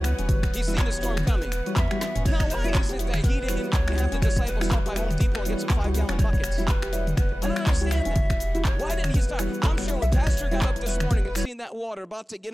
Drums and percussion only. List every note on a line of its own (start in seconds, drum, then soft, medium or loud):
0.04 finger snap medium
0.04 open hi-hat medium
0.04 shaker medium
0.19 closed hi-hat soft
0.19 shaker soft
0.29 kick loud
0.29 closed hi-hat medium
0.29 mid tom medium
0.29 shaker medium
0.43 finger snap medium
0.43 kick medium
0.43 closed hi-hat soft
0.43 shaker soft
0.54 open hi-hat medium
0.54 shaker medium
0.68 closed hi-hat soft
0.68 shaker soft
0.78 finger snap medium
0.78 kick loud
0.78 clap loud
0.78 closed hi-hat medium
0.78 shaker medium
0.93 closed hi-hat soft
0.93 shaker soft
1.03 open hi-hat medium
1.03 shaker medium
1.17 finger snap loud
1.17 closed hi-hat soft
1.17 mid tom medium
1.17 shaker soft
1.27 kick loud
1.27 closed hi-hat medium
1.27 shaker medium
1.42 closed hi-hat soft
1.42 shaker soft
1.52 finger snap medium
1.52 open hi-hat medium
1.52 shaker medium
1.66 closed hi-hat soft
1.66 shaker soft
1.76 kick loud
1.76 clap loud
1.76 closed hi-hat medium
1.76 shaker medium
1.91 finger snap medium
1.91 closed hi-hat soft
1.91 high tom medium
2.01 snare medium
2.01 open hi-hat medium
2.01 shaker medium
2.16 closed hi-hat soft
2.16 mid tom medium
2.16 shaker soft
2.25 kick loud
2.25 closed hi-hat medium
2.25 mid tom medium
2.25 crash medium
2.25 shaker medium
2.40 finger snap loud
2.40 kick medium
2.40 shaker soft
2.50 open hi-hat loud
2.50 shaker medium
2.64 closed hi-hat soft
2.64 shaker soft
2.75 finger snap medium
2.75 kick loud
2.75 clap loud
2.75 closed hi-hat medium
2.75 shaker medium
2.89 closed hi-hat soft
2.89 shaker soft
2.99 open hi-hat medium
2.99 shaker medium
3.14 finger snap loud
3.14 closed hi-hat soft
3.14 mid tom medium
3.14 shaker soft
3.24 kick loud
3.24 closed hi-hat medium
3.24 shaker medium
3.48 finger snap medium
3.48 open hi-hat medium
3.48 shaker medium
3.64 shaker soft
3.73 kick loud
3.73 clap loud
3.73 closed hi-hat medium
3.73 shaker medium
3.88 finger snap medium
3.88 closed hi-hat soft
3.98 open hi-hat medium
3.98 shaker medium
4.12 closed hi-hat soft
4.12 shaker soft
4.22 finger snap medium
4.22 kick loud
4.22 closed hi-hat medium
4.22 mid tom medium
4.22 shaker medium
4.36 kick medium
4.36 shaker soft
4.47 open hi-hat medium
4.47 shaker medium
4.61 finger snap loud
4.61 closed hi-hat soft
4.61 shaker soft
4.71 kick loud
4.71 clap loud
4.71 closed hi-hat medium
4.71 shaker medium
4.86 closed hi-hat soft
4.86 shaker soft
4.96 finger snap medium
4.96 open hi-hat medium
4.96 shaker loud
5.11 closed hi-hat soft
5.11 mid tom loud
5.11 shaker soft
5.20 kick loud
5.20 closed hi-hat medium
5.20 shaker medium
5.35 finger snap loud
5.45 open hi-hat medium
5.45 shaker medium
5.60 shaker soft
5.70 finger snap medium
5.70 kick loud
5.70 clap medium
5.70 closed hi-hat medium
5.70 shaker medium
5.84 closed hi-hat soft
5.94 open hi-hat medium
5.94 shaker loud
6.09 finger snap loud
6.09 closed hi-hat soft
6.09 shaker soft
6.19 kick loud
6.19 closed hi-hat medium
6.19 mid tom medium
6.19 shaker medium
6.33 kick medium
6.33 shaker soft
6.44 finger snap medium
6.44 open hi-hat medium
6.44 shaker loud
6.58 closed hi-hat soft
6.58 shaker soft
6.68 kick loud
6.68 clap loud
6.68 closed hi-hat medium
6.68 shaker medium
6.82 finger snap medium
6.82 closed hi-hat soft
6.82 shaker soft
6.93 open hi-hat medium
6.93 shaker loud
7.07 closed hi-hat soft
7.07 mid tom loud
7.07 shaker soft
7.17 finger snap medium
7.17 kick loud
7.17 closed hi-hat medium
7.17 shaker medium
7.42 open hi-hat medium
7.42 shaker loud
7.56 finger snap loud
7.56 shaker soft
7.66 kick loud
7.66 clap loud
7.66 closed hi-hat medium
7.66 shaker medium
7.81 closed hi-hat soft
7.91 finger snap medium
7.91 open hi-hat medium
7.91 shaker loud
8.05 closed hi-hat soft
8.05 shaker soft
8.16 kick loud
8.16 closed hi-hat medium
8.16 mid tom medium
8.16 shaker medium
8.30 finger snap medium
8.30 kick medium
8.30 closed hi-hat soft
8.30 shaker soft
8.40 open hi-hat medium
8.40 shaker loud
8.55 closed hi-hat soft
8.55 shaker soft
8.65 finger snap medium
8.65 kick loud
8.65 clap loud
8.65 closed hi-hat medium
8.65 shaker medium
8.79 closed hi-hat soft
8.79 shaker soft
8.90 open hi-hat medium
8.90 shaker loud
9.04 finger snap loud
9.04 closed hi-hat soft
9.04 mid tom loud
9.04 shaker soft
9.14 kick loud
9.14 closed hi-hat medium
9.14 shaker medium
9.39 finger snap medium
9.39 open hi-hat medium
9.39 shaker loud
9.54 shaker soft
9.63 kick loud
9.63 clap loud
9.63 closed hi-hat medium
9.63 shaker medium
9.78 finger snap medium
9.78 closed hi-hat soft
9.88 open hi-hat medium
9.88 shaker medium
10.02 closed hi-hat soft
10.02 shaker soft
10.12 kick loud
10.12 closed hi-hat medium
10.12 mid tom medium
10.12 shaker medium
10.27 finger snap medium
10.27 kick medium
10.27 shaker soft
10.37 open hi-hat medium
10.37 shaker medium
10.51 closed hi-hat soft
10.51 shaker soft
10.61 finger snap medium
10.61 kick loud
10.61 clap loud
10.61 closed hi-hat medium
10.61 shaker medium
10.76 closed hi-hat soft
10.76 shaker soft
10.86 open hi-hat medium
10.86 shaker medium
11.00 finger snap medium
11.00 closed hi-hat soft
11.00 mid tom loud
11.00 shaker soft
11.11 kick loud
11.11 closed hi-hat medium
11.11 shaker medium
11.35 finger snap medium
11.35 open hi-hat medium
11.35 shaker medium